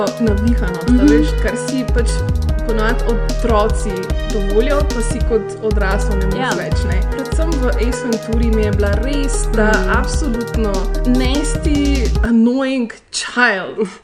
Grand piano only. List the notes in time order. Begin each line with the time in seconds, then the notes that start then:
0.07 D#5
0.28 B4
0.68 A#4
0.88 G#4
1.08 B4
1.28 A#4
1.48 B4
1.68 D#5
1.88 G#4
2.09 B4
2.49 D#4
2.69 A#4
2.89 G#4
3.09 A#4
3.29 D#5
3.50 B4
3.90 A#4
4.10 D#4
4.30 G4
4.50 D#4
4.70 G4
4.90 A#4
5.11 D#4
5.31 G4
5.71 G#4
5.91 B4
6.11 A#4
6.32 B4
6.51 D#5
6.72 B4
7.12 A#4
7.32 G#4
7.52 B4
7.72 A#4
7.92 B4
8.13 D#5
8.33 G#4
8.53 B4
8.93 D#4
9.13 A#4
9.34 G#4
9.54 A#4
9.74 D#5
9.94 B4
10.34 A#4
10.54 D#4
10.74 G4
10.94 D#4
11.15 G4
11.35 A#4
11.55 D#4
11.75 G4
12.15 G#4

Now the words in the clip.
navihanost, mm -hmm. veš, kar si pač. Ponovadi otroci dovolijo, pa si kot odrasel ne moreš Ja. ja. več. Ne. Predvsem v Ace Venturi mi je bila res ta mm. absolutno nasty, annoying child.